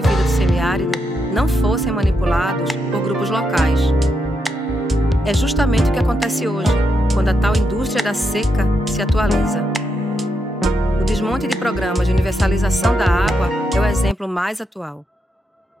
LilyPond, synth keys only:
\new Staff \with { instrumentName = "Synth keys" } { \time 4/4 \key bes \major \tempo 4 = 68 << { r2 r8 <f' d''>16 <d' bes'>8 c''16 <f' d''>16 <a' f''>16~ | <a' f''>16 r2. r8. | r1 | r2 r8 f''8 fis''16 ais''16 cis'''8 | } \\ { <d bes c' a'>4. r2 r8 | <ees c' d' bes'>4. r4 <ees c' d' f'>4 <aes ces' d' bes'>8~ | <aes ces' d' bes'>4 r4. <aes ces' d' f'>4 r8 | <ges ees' f' bes'>4. r4 <ges ees' f' bes'>8 <dis b cis' ais'>4 | } >> }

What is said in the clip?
vida do semiárido não fossem manipulados por grupos locais. É justamente o que acontece hoje, quando a tal indústria da seca se atualiza. O desmonte de programas de universalização da água é o exemplo mais atual.